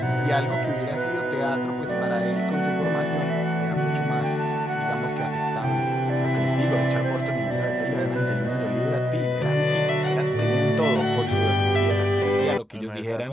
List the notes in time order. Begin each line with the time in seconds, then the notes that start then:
0.00 B2 B3 D#4 F#4 F#5
0.50 E5
0.64 D#5
0.92 B3 D#4 F#4
0.96 B4
1.85 F#3 A3 C4 F#4 A4 D5
2.37 E5
2.52 F#5
2.82 E3 D5
3.29 E5
3.45 F#5
3.71 D3 A3 D4 F#4 A4
3.75 D3 F#4 F#5
4.23 G5
4.38 A5
4.68 A3 F#4 F#5
5.17 G5
5.31 A5
5.59 C3 E3 E4 G5
5.63 E4
6.10 D5
6.25 E5
6.57 D5
7.04 C5
7.19 E5
7.48 B2 F#3 B3 E4 F#4 D5
7.98 C5
8.15 B4
8.43 B2 F#3 B3 F#4 D#5
9.09 B4
9.40 D3 F#3 F#4 D5
9.89 E5
10.04 F#5
10.33 A2 A3 F#4 D5
10.39 D4
10.83 E5
10.97 F#5
11.29 G2 B3 G4 G5
11.75 E5
11.90 D5
12.21 G3 B3 D4 G4 B4
12.38 C5
12.53 B4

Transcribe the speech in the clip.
y algo que hubiera sido teatro, pues para él con su formación era mucho más, digamos que aceptable. Lo que les digo, Richard Burton y Elizabeth Taylor eran Angelina Jolie Brad Pitt, eran tip, eran, tenían todo Hollywood a sus pies, se hacía lo que ellos dijeran.